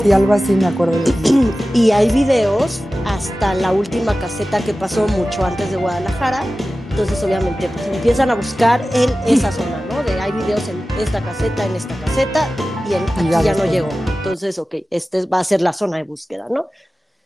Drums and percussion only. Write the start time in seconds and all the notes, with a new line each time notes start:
0.11 kick, snare, ride
0.44 snare, ride
0.60 snare, ride
0.93 snare, ride
1.10 kick, snare, ride
1.42 kick, snare, ride
1.59 snare, ride
1.93 snare, ride
2.09 kick, snare, ride
2.43 snare, ride
2.59 snare, ride
2.92 kick, snare, ride
3.09 kick, snare, ride
3.42 kick, snare, ride
3.59 snare, ride
3.93 snare, ride
4.09 kick, snare, ride
4.41 snare, ride
4.58 snare, ride
4.90 snare, ride
5.08 kick, snare, ride
5.41 kick, snare, ride
5.58 snare, ride
5.92 snare, ride
6.08 kick, snare, ride
6.41 snare, ride
6.59 snare, ride
6.91 kick, snare, ride
7.08 kick, snare, ride
7.41 kick, snare, ride
7.59 snare
7.76 snare
7.92 snare
8.08 kick, snare, ride
8.41 snare, ride
8.58 snare, ride
8.91 snare, ride
9.08 kick, snare, ride
9.40 kick, snare, ride
9.58 snare, ride
9.90 snare, ride
10.07 kick, snare, ride
10.40 snare, ride
10.56 snare, ride
10.90 kick, snare, ride
11.06 kick, snare, ride
11.40 kick, snare, ride
11.57 snare, ride
11.90 snare, ride
12.06 kick, snare, ride
12.40 snare, ride
12.58 snare, ride
12.90 snare, ride
13.08 kick, snare, ride
13.40 kick, snare, ride
13.57 snare, ride
13.90 snare, ride
14.07 kick, snare, ride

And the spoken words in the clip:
Sí, algo así me acuerdo yo también. Y hay videos hasta la última caseta que pasó mucho antes de Guadalajara. Entonces, obviamente, pues empiezan a buscar en esa zona, ¿no? De hay videos en esta caseta, en esta caseta, y en Y aquí ya ya, no llegó. Entonces, ok, este va a ser la zona de búsqueda, ¿no?